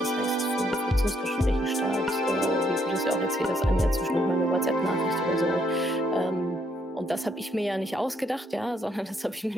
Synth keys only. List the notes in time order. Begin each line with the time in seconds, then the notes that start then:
Already playing: B3 D4 F4 A4
1.38 C4 E4 G4
1.42 A4
2.41 D4 E4 G4
2.45 A#4
3.44 D4 E4 G4 C5
4.10 C4 E4
4.14 G4 A4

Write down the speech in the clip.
Das heißt, es finden Reflexionsgespräche statt, äh, wie du das ja auch erzählt hast, Anja, zwischendurch mal eine WhatsApp-Nachricht oder so. Ähm, und das habe ich mir ja nicht ausgedacht, ja, sondern das habe ich mir